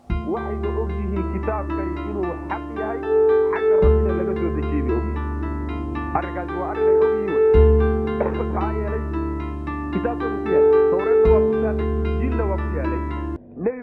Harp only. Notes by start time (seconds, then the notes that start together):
0.10 F4
0.37 G4
0.63 F4
0.89 F4
1.16 E4
1.43 D4
1.70 E4
1.96 F4
2.23 D4
2.50 F4
2.76 G4
3.03 A4
3.29 G4
3.56 A4
3.82 F4
4.09 G4
4.36 F4
4.62 F4
4.89 E4
5.16 D4
5.42 E4
5.69 F4
5.95 D4
6.22 F4
6.48 G4
6.75 A4
7.02 G4
7.28 A4
7.54 F4
7.80 G4
8.07 F4
8.34 F4
8.61 E4
8.87 D4
9.13 E4
9.40 F4
9.67 D4
9.93 F4
10.20 G4
10.46 A4
10.73 G4
10.99 A4
11.25 F4
11.53 G4
11.79 F4
12.05 F4
12.32 E4
12.58 D4
12.84 E4
13.10 F4